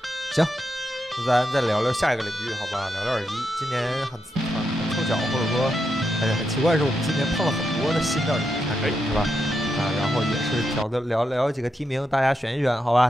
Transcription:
0.04 0.32 C5 medium
0.31 0.59 D5 medium
0.58 1.14 C5 medium
1.12 1.66 G4 medium
1.67 2.05 G4 medium
2.21 2.48 B4 medium
2.48 2.74 C5 medium
2.74 3.28 B4 medium
3.28 3.85 A4 medium
3.85 4.07 G4 medium
4.36 4.91 A2 medium
4.36 4.64 E3 loud
4.36 4.65 A3 loud
4.36 4.66 C4 medium
4.36 4.67 E4 loud
4.64 4.92 E3 medium
4.64 4.81 A3 medium
4.64 4.80 C4 medium
4.64 4.77 E4 medium
4.78 4.93 A3 medium
4.78 4.93 C4 medium
4.78 4.95 E4 medium
4.91 5.46 A2 medium
4.91 5.17 E3 loud
4.91 5.19 A3 loud
4.91 5.20 C4 loud
4.91 5.21 E4 loud
4.91 5.21 C5 medium
5.18 5.45 E3 medium
5.18 5.35 A3 medium
5.18 5.33 C4 medium
5.18 5.31 E4 medium
5.18 5.74 D5 medium
5.32 5.47 A3 medium
5.32 5.48 C4 medium
5.32 5.48 E4 medium
5.46 5.87 E3 medium
5.46 5.63 A3 medium
5.46 5.61 C4 medium
5.46 5.58 E4 medium
5.60 5.90 A3 medium
5.60 5.88 C4 medium
5.60 5.86 E4 medium
5.74 6.02 E5 loud
5.87 6.02 A3 medium
5.87 6.03 C4 medium
5.87 6.03 E4 medium
6.01 6.53 A2 medium
6.01 6.26 E3 loud
6.01 6.28 A3 loud
6.01 6.30 C4 loud
6.01 6.30 E4 loud
6.01 6.40 C5 medium
6.28 6.54 E3 medium
6.28 6.44 A3 medium
6.28 6.42 C4 medium
6.28 6.40 E4 medium
6.41 6.56 A3 medium
6.41 6.56 C4 medium
6.41 6.57 E4 medium
6.54 7.08 A2 medium
6.54 6.81 E3 loud
6.54 6.83 A3 medium
6.54 6.84 C4 medium
6.54 6.84 E4 loud
6.82 7.09 E3 medium
6.82 6.99 A3 medium
6.82 6.97 C4 medium
6.82 6.94 E4 medium
6.96 7.11 A3 medium
6.96 7.12 C4 medium
6.96 7.11 E4 medium
7.09 7.64 A2 loud
7.09 7.35 E3 medium
7.09 7.37 A3 loud
7.09 7.38 C4 loud
7.09 7.38 E4 medium
7.09 7.37 C5 medium
7.35 7.62 E3 medium
7.35 7.53 A3 medium
7.35 7.51 C4 medium
7.35 7.49 E4 medium
7.35 7.91 D5 loud
7.50 7.64 A3 medium
7.50 7.65 C4 medium
7.50 7.65 E4 medium
7.63 8.04 E3 medium
7.63 7.79 A3 medium
7.63 7.78 C4 medium
7.63 7.75 E4 medium
7.77 8.07 A3 medium
7.77 8.05 C4 medium
7.77 8.02 E4 medium
7.91 8.18 E5 loud
8.04 8.18 A3 medium
8.04 8.19 C4 medium
8.04 8.19 E4 medium
8.17 8.43 A2 loud
8.17 8.43 E3 loud
8.17 8.45 A3 loud
8.17 8.46 C4 loud
8.17 8.44 E4 loud
8.17 8.56 F5 loud
8.44 8.70 D3 loud
8.44 8.61 A3 loud
8.44 8.59 D4 loud
8.44 8.57 F4 loud
8.57 8.73 D4 medium
8.57 8.74 F4 medium
8.61 8.72 A3 medium
8.71 8.98 D3 medium
8.71 8.99 A3 loud
8.71 9.00 D4 loud
8.71 9.02 F4 loud
8.98 9.25 D3 medium
8.98 9.15 A3 medium
8.98 9.14 D4 medium
8.98 9.12 F4 medium
9.12 9.26 A3 medium
9.12 9.27 D4 medium
9.12 9.28 F4 medium
9.25 9.51 D3 medium
9.25 9.53 A3 loud
9.25 9.54 D4 loud
9.25 9.55 F4 loud
9.25 9.53 C5 medium
9.52 9.78 D3 medium
9.52 9.68 A3 medium
9.52 9.67 D4 medium
9.52 9.65 F4 medium
9.52 10.03 D5 loud
9.65 9.79 A3 medium
9.65 9.80 D4 medium
9.65 9.81 F4 medium
9.78 10.32 D3 medium
9.78 9.95 A3 medium
9.78 9.94 D4 medium
9.78 9.92 F4 medium
9.92 10.22 A3 medium
9.92 10.21 D4 medium
9.92 10.19 F4 medium
10.04 10.34 E5 loud
10.19 10.34 A3 medium
10.19 10.35 D4 medium
10.19 10.36 F4 medium
10.33 10.59 D3 medium
10.33 10.61 A3 loud
10.33 10.62 D4 loud
10.33 10.63 F4 loud
10.33 10.71 C5 medium
10.60 10.83 D3 medium
10.60 10.76 A3 medium
10.60 10.74 D4 medium
10.60 10.72 F4 medium
10.73 10.83 A3 medium
10.73 10.83 D4 medium
10.73 10.83 F4 medium

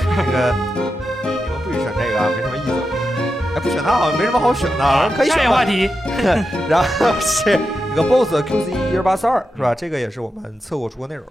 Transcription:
0.01 0.33 F2 loud
0.05 0.79 G#4 loud
0.27 0.38 C4 medium
0.27 0.38 F4 medium
0.27 0.39 G#4 medium
0.51 0.82 G2 medium
0.75 0.86 C4 medium
0.75 0.86 F4 medium
0.75 0.87 G#4 medium
0.75 0.87 A#4 medium
0.99 1.30 G#2 medium
0.99 1.22 C5 medium
1.23 1.35 C4 medium
1.23 1.35 D#4 medium
1.23 1.35 G#4 medium
1.23 1.49 D#5 loud
1.47 1.78 D#2 medium
1.47 1.97 A#4 medium
1.73 1.83 C4 medium
1.73 1.83 D#4 medium
1.73 1.84 G#4 medium
1.96 2.27 A2 medium
1.96 2.46 C5 loud
2.19 2.30 C4 medium
2.19 2.31 F4 medium
2.19 2.31 A4 medium
2.44 2.75 C2 medium
2.44 2.69 D#5 medium
2.67 2.78 C4 medium
2.67 2.79 F4 medium
2.67 2.79 A4 medium
2.67 2.92 A#4 medium
2.91 3.23 A#2 medium
2.91 3.17 C5 loud
3.13 3.28 C#4 medium
3.13 3.40 C#5 loud
3.18 3.28 F4 medium
3.18 3.29 A#4 medium
3.39 3.71 F2 medium
3.39 3.89 A#4 medium
3.65 3.75 C#4 medium
3.65 3.76 F4 medium
3.65 3.76 A#4 medium
3.88 4.20 D#2 medium
3.88 4.38 D#5 loud
4.12 4.23 D#4 medium
4.12 4.24 G4 medium
4.12 4.24 A#4 medium
4.37 4.59 C#2 medium
4.37 4.62 G#4 medium
4.60 4.83 D#2 medium
4.60 4.72 D#4 medium
4.60 4.72 G4 medium
4.60 4.73 A#4 medium
4.60 4.84 C#5 medium
4.83 5.16 D#2 medium
4.83 5.07 D#5 loud
5.09 5.21 D#4 medium
5.09 5.21 G4 medium
5.09 5.21 A#4 medium
5.09 5.32 G5 loud
5.32 5.65 C2 medium
5.32 5.58 D#5 medium
5.56 5.68 D#4 medium
5.56 5.69 G4 medium
5.56 5.69 A#4 medium
5.56 6.32 F5 medium
5.82 6.13 A#1 medium
6.05 6.17 C#4 medium
6.05 6.18 F4 medium
6.05 6.18 A#4 medium
6.29 6.62 F2 medium
6.29 6.55 G#5 medium
6.53 6.65 C#4 medium
6.53 6.65 F4 medium
6.53 6.77 A#4 medium
6.53 6.66 A#4 medium
6.78 7.10 D#2 medium
6.78 7.04 C#5 loud
7.02 7.14 A#3 medium
7.02 7.15 D#4 medium
7.02 7.15 G4 medium
7.02 7.53 D#5 loud
7.26 7.58 A1 medium
7.51 7.63 A#3 medium
7.51 7.64 D#4 medium
7.51 7.64 G4 medium
7.51 8.45 G#4 medium
7.75 8.07 G#1 medium
8.00 8.11 C4 medium
8.00 8.12 D#4 medium
8.00 8.12 G#4 medium
8.24 8.56 D#2 medium
8.49 8.60 C4 medium
8.49 8.61 D#4 medium
8.49 8.62 G#4 medium
8.74 8.97 G#1 medium
8.74 8.97 C4 medium
8.74 8.97 D#4 medium
8.74 8.97 G#4 medium
8.74 8.97 C5 medium

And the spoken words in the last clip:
这个你你们不许选这个啊，没什么意思了。哎，不选它好像没什么好选的，啊，可以下一选话题，然后是这个 BOSS QC 一二八四二是吧？这个也是我们测过出过内容。